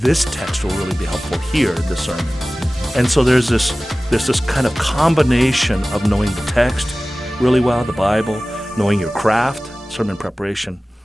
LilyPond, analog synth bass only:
\new Staff \with { instrumentName = "Analog synth bass" } { \clef bass \time 4/4 \key d \minor \tempo 4 = 140 r8 d,16 r8. d,16 r8. d,16 d,16 r8 d,16 r16 | r8 d,16 r8. d,16 r8. d,16 d,16 r8 d,16 r16 | r8 d,16 r8. d,16 r8. d,16 d,16 r8 d,16 r16 | r8 d,16 r8. d,16 r8. d,16 d,16 r8 d,8~ |
d,2. r4 | r1 | }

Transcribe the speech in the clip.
this text will really be helpful here in this sermon. Mm-hmm. And so there's this there's this kind of combination of knowing the text really well, the Bible, knowing your craft, sermon preparation,